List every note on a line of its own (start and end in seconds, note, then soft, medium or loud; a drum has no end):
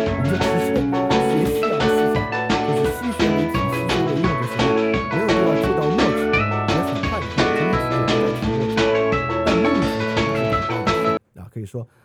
0.00 0.55 A5 medium
0.06 0.37 F#1 medium
0.06 0.72 F#2 medium
0.06 1.44 C#5 medium
0.06 0.33 E5 medium
0.06 kick loud
0.06 snare soft
0.24 snare soft
0.33 1.45 F#5 medium
0.33 snare soft
0.39 0.71 A1 medium
0.39 0.74 F#3 medium
0.39 0.74 A3 medium
0.39 0.74 C#4 medium
0.39 0.61 F#4 medium
0.39 0.74 F#4 medium
0.39 0.62 A4 medium
0.39 0.62 C#5 loud
0.39 kick medium
0.39 snare loud
0.39 hi-hat pedal medium
0.58 snare soft
0.75 1.05 B1 medium
0.75 1.42 C#3 medium
0.75 kick loud
0.75 snare soft
0.92 1.03 F#4 medium
0.92 1.03 A4 medium
0.92 1.04 C#5 medium
0.92 snare soft
1.09 1.40 C#2 medium
1.09 1.43 F#3 medium
1.09 1.44 A3 medium
1.09 1.44 C#4 medium
1.09 1.31 F#4 medium
1.09 1.44 F#4 loud
1.09 1.31 A4 medium
1.09 1.32 B4 medium
1.09 kick medium
1.09 snare loud
1.09 hi-hat pedal medium
1.28 snare soft
1.37 snare soft
1.45 2.08 D2 medium
1.45 1.79 D3 medium
1.45 kick loud
1.45 snare soft
1.54 snare soft
1.63 1.80 E5 loud
1.63 snare soft
1.71 snare soft
1.79 2.13 D3 medium
1.79 2.13 A3 medium
1.79 2.14 D4 medium
1.79 2.01 F#4 medium
1.79 2.14 F#4 medium
1.79 2.01 A4 medium
1.79 2.00 C#5 medium
1.79 2.02 D5 medium
1.79 1.97 F#5 medium
1.79 2.84 F#5 medium
1.79 kick medium
1.79 snare loud
1.79 hi-hat pedal medium
1.97 2.84 D5 medium
1.97 2.15 F#5 medium
1.97 snare soft
2.15 2.77 A1 medium
2.15 2.82 A2 medium
2.15 2.32 B5 medium
2.15 kick loud
2.15 snare soft
2.32 2.43 F#4 medium
2.32 2.43 A4 medium
2.32 2.43 B4 medium
2.32 2.83 A5 loud
2.32 snare soft
2.49 2.83 D3 medium
2.49 2.83 A3 medium
2.49 2.83 D4 loud
2.49 2.71 F#4 medium
2.49 2.83 F#4 medium
2.49 2.71 A4 medium
2.49 2.71 D5 medium
2.49 kick medium
2.49 snare loud
2.49 hi-hat pedal medium
2.67 snare soft
2.76 snare soft
2.84 3.47 E2 medium
2.84 3.51 E2 loud
2.84 4.23 B4 medium
2.84 3.12 F#5 medium
2.84 kick loud
2.84 snare soft
3.02 snare soft
3.10 4.24 E5 medium
3.10 snare soft
3.19 3.36 E3 medium
3.19 3.37 G#3 medium
3.19 3.37 B3 medium
3.19 3.41 E4 medium
3.19 3.36 E4 loud
3.19 3.41 G#4 medium
3.19 3.41 B4 medium
3.19 kick medium
3.19 snare loud
3.19 hi-hat pedal medium
3.37 3.55 B3 soft
3.37 3.54 E4 medium
3.37 snare soft
3.54 4.17 B1 medium
3.54 3.88 F#2 medium
3.54 3.72 C#5 loud
3.54 kick loud
3.54 snare soft
3.71 3.82 E4 medium
3.71 3.83 G#4 medium
3.71 3.89 B4 medium
3.71 3.83 C#5 medium
3.71 snare soft
3.89 4.23 G#2 medium
3.89 4.10 E4 medium
3.89 4.07 F#4 medium
3.89 4.11 G#4 medium
3.89 4.11 B4 medium
3.89 kick medium
3.89 snare loud
3.89 hi-hat pedal medium
4.07 4.24 E4 medium
4.07 snare soft
4.15 snare soft
4.24 4.87 A1 medium
4.24 4.91 A2 medium
4.24 4.50 B4 medium
4.24 4.41 C#5 loud
4.24 5.63 E5 medium
4.24 kick loud
4.24 snare soft
4.41 4.59 B4 medium
4.41 snare soft
4.50 5.63 C#5 medium
4.50 snare soft
4.59 4.92 E3 medium
4.59 4.93 A3 medium
4.59 4.93 C#4 medium
4.59 4.80 E4 medium
4.59 4.93 E4 medium
4.59 4.77 F#4 medium
4.59 4.81 A4 medium
4.59 4.81 C#5 medium
4.59 kick medium
4.59 snare loud
4.59 hi-hat pedal medium
4.76 4.94 E4 medium
4.76 snare soft
4.94 5.57 E1 medium
4.94 5.61 E2 medium
4.94 5.11 C#5 medium
4.94 kick loud
4.94 snare soft
5.11 5.22 E4 medium
5.11 5.23 A4 medium
5.11 5.28 B4 loud
5.11 5.23 E5 medium
5.11 snare soft
5.28 5.62 E3 medium
5.28 5.63 A3 medium
5.28 5.63 C#4 medium
5.28 5.50 E4 medium
5.28 5.63 E4 medium
5.28 5.46 F#4 medium
5.28 5.50 A4 medium
5.28 5.51 C#5 medium
5.28 kick medium
5.28 snare loud
5.28 hi-hat pedal medium
5.46 5.63 E4 medium
5.46 snare soft
5.55 snare soft
5.63 6.26 D2 medium
5.63 5.97 D3 medium
5.63 5.98 F#4 loud
5.63 kick loud
5.63 snare soft
5.81 snare soft
5.90 snare soft
5.98 6.32 D3 medium
5.98 6.32 A3 medium
5.98 6.32 D4 medium
5.98 6.20 F#4 medium
5.98 6.32 F#4 medium
5.98 6.20 A4 medium
5.98 6.18 C#5 medium
5.98 6.20 D5 medium
5.98 6.24 E5 medium
5.98 kick medium
5.98 snare loud
5.98 hi-hat pedal medium
6.16 7.02 D5 medium
6.16 snare soft
6.24 7.03 F#5 medium
6.33 6.96 A1 medium
6.33 6.67 G#2 medium
6.33 7.01 E5 loud
6.33 kick loud
6.33 snare soft
6.51 6.61 F#4 medium
6.51 6.62 A4 medium
6.51 6.62 D5 medium
6.51 snare soft
6.67 7.02 F#2 loud
6.67 6.89 F#4 medium
6.67 6.89 A4 medium
6.67 6.90 D5 medium
6.67 kick medium
6.67 snare loud
6.67 hi-hat pedal medium
6.86 snare soft
6.94 snare soft
7.03 7.66 E2 medium
7.03 7.70 E2 medium
7.03 7.22 C#5 medium
7.03 kick loud
7.03 snare soft
7.12 snare soft
7.21 7.38 B4 medium
7.21 snare soft
7.29 snare soft
7.38 7.71 D3 medium
7.38 7.72 G#3 medium
7.38 7.72 B3 loud
7.38 7.59 E4 medium
7.38 7.72 E4 loud
7.38 7.55 F#4 medium
7.38 7.60 G#4 medium
7.38 8.42 B4 medium
7.38 7.60 D5 medium
7.38 7.65 F#5 medium
7.38 kick medium
7.38 snare loud
7.38 hi-hat pedal medium
7.55 7.73 F#4 loud
7.55 snare soft
7.65 8.42 E5 medium
7.72 8.35 B1 medium
7.72 8.39 B2 loud
7.72 8.07 E4 loud
7.72 kick loud
7.72 snare soft
7.90 8.01 E4 medium
7.90 8.01 G#4 medium
7.90 8.01 D5 medium
7.90 snare soft
8.07 8.24 D3 loud
8.07 8.25 G#3 medium
8.07 8.25 B3 medium
8.07 8.28 E4 medium
8.07 8.24 E4 loud
8.07 8.29 G#4 medium
8.07 8.29 D5 medium
8.07 kick medium
8.07 snare loud
8.07 hi-hat pedal medium
8.25 8.43 B3 medium
8.25 8.42 E4 medium
8.25 snare soft
8.34 snare soft
8.42 9.05 A1 medium
8.42 9.09 A2 loud
8.42 kick loud
8.42 snare soft
8.51 snare soft
8.60 snare soft
8.68 snare soft
8.77 9.11 E3 medium
8.77 9.11 A3 loud
8.77 9.11 C#4 medium
8.77 8.98 E4 medium
8.77 9.11 E4 medium
8.77 8.99 A4 medium
8.77 8.94 B4 medium
8.77 9.03 B4 medium
8.77 8.99 C#5 medium
8.77 9.82 E5 medium
8.77 kick medium
8.77 snare loud
8.77 hi-hat pedal medium
8.95 9.12 C#5 medium
8.95 snare soft
9.03 9.81 C#5 medium
9.12 9.75 E1 medium
9.12 9.79 E2 medium
9.12 9.63 E5 loud
9.12 kick loud
9.12 snare soft
9.29 9.40 E4 medium
9.29 9.40 A4 medium
9.29 9.40 C#5 medium
9.29 snare soft
9.46 9.64 E3 medium
9.46 9.64 A3 medium
9.46 9.64 C#4 loud
9.46 9.68 E4 medium
9.46 9.63 E4 loud
9.46 9.68 A4 medium
9.46 9.68 C#5 medium
9.46 kick loud
9.46 snare loud
9.46 hi-hat pedal loud
9.64 9.82 C#4 medium
9.64 9.81 E4 medium
9.64 9.97 A4 medium
9.64 9.82 C#5 loud
9.64 snare soft
9.73 snare soft
9.82 9.98 A1 medium
9.82 10.48 A2 medium
9.82 11.17 C#5 medium
9.82 11.17 E5 medium
9.82 kick loud
9.82 snare soft
9.82 crash loud
9.99 10.18 B4 medium
9.99 muted upright bass stroke soft
9.99 snare soft
10.08 snare soft
10.16 10.51 C#2 medium
10.16 10.50 E3 medium
10.16 10.50 A3 medium
10.16 10.51 C#4 medium
10.16 10.38 E4 medium
10.16 10.51 E4 medium
10.16 10.38 A4 medium
10.16 10.38 C#5 medium
10.16 10.35 C#5 medium
10.16 kick medium
10.16 snare loud
10.16 hi-hat pedal medium
10.34 10.51 E5 medium
10.34 snare soft
10.43 snare soft
10.52 10.86 E2 medium
10.52 11.17 E2 medium
10.52 10.70 E5 loud
10.52 kick loud
10.52 snare soft
10.60 snare soft
10.68 10.79 E4 medium
10.68 10.80 A4 medium
10.68 10.80 B4 medium
10.68 10.87 F#5 medium
10.68 snare soft
10.86 11.03 A2 medium
10.86 11.17 E3 medium
10.86 11.17 A3 medium
10.86 11.17 C#4 medium
10.86 11.07 E4 medium
10.86 11.17 E4 medium
10.86 11.08 A4 medium
10.86 11.08 B4 medium
10.86 11.03 E5 medium
10.86 kick medium
10.86 snare loud
10.86 hi-hat pedal medium
11.04 11.17 E5 medium
11.04 muted upright bass stroke soft
11.04 snare soft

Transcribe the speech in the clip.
我们就直接学西洋的思想，就是西学为体，西学为用就行了，没有必要借到墨子。所以很快，你看我们今天其实也不再提墨子了。但孟子可不是昙花一现啊，可以说